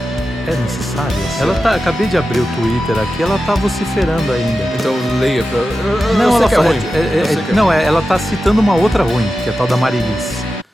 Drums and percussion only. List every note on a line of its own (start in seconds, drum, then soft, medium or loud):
0.18 kick medium
0.18 crash medium
0.50 snare medium
0.81 snare medium
0.95 snare medium
1.10 kick loud
1.10 crash loud
1.10 crash medium
1.41 crash medium
1.56 kick medium
1.72 crash medium
2.03 crash medium
2.33 snare loud
2.33 crash medium
2.63 crash medium
2.95 crash medium
3.26 crash medium
3.56 kick loud
3.56 crash medium
3.87 crash medium
4.02 kick medium
4.18 crash medium
4.48 crash medium
4.78 snare loud
4.78 crash medium
5.10 crash medium
5.40 crash medium
5.70 snare soft
5.70 crash medium
6.01 kick loud
6.01 crash medium
6.32 crash medium
6.47 kick medium
6.62 crash medium
6.93 crash medium
7.24 snare loud
7.24 crash medium
7.54 crash medium
7.84 crash medium
8.15 snare soft
8.15 crash medium
8.46 kick loud
8.46 crash medium
8.77 crash medium
8.92 kick medium
9.08 crash medium
9.38 crash medium
9.69 snare loud
9.69 crash medium
10.00 crash medium
10.30 crash medium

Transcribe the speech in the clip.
É necessário? Será? Ela tá. Acabei de abrir o Twitter aqui, ela tá vociferando ainda. Então leia pra. Eu, não, eu ela que é ruim. é- é- Eu sei que é não, ruim. é, ela tá citando uma outra ruim, que é a tal da Marilis.